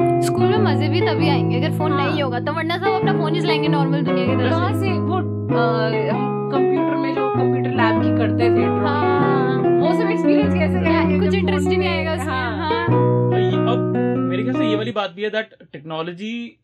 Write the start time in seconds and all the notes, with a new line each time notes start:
Already playing: C3 D3 G#3 C4
0.00 F4
0.37 A#2 F#4
0.56 A2 C#4
1.01 A4
1.18 E3
1.22 F#4
1.80 F#4
2.86 A4
3.02 D#3 A3 C#4 G#4
3.48 A4
3.65 E3
4.06 F#3 C#5
4.26 G#2 G#3 C4 E4 C5
4.69 C4 E4
4.88 G#3
5.49 C#3 B3 E4 B4
5.93 A4
6.11 G#3 G#4
6.55 F#4
6.76 E4
7.17 G#4
7.34 B2 F#4
7.75 A2 E4
7.96 G#2 B3
8.00 D#4
8.41 F4
8.57 B3
8.62 G#4
9.02 F#4
9.19 C#3 F3 B3 G4
9.64 F4
9.81 F3
9.85 E4
10.24 D4
10.42 F#2 F#3 C#4
10.86 E4
11.04 F#3
11.66 F#4
12.70 A#4
12.87 B2 F#3 D#4
12.91 B4
13.32 F#4
13.49 F#3 D#4
13.95 B3
14.15 C4
14.54 D#4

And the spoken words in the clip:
school में मज़े भी तभी आएँगे अगर फ़ोन हाँ। नहीं होगा तो वरना सब हाँ। अपना फ़ोन ही चलाएँगे नॉर्मल दुनिया की तरह कहाँ से वो अ, हम कंप्यूटर में जो कंप्यूटर लैब की करते थे ड्राइंग। हाँ। वो सब एक्सपीरियंस कैसे करेंगे कुछ इंटरेस्ट नहीं आएगा उसमें हाँ। हाँ। अब मेरे ख्याल से ये वाली बात भी है दैट टेक्नोलॉजी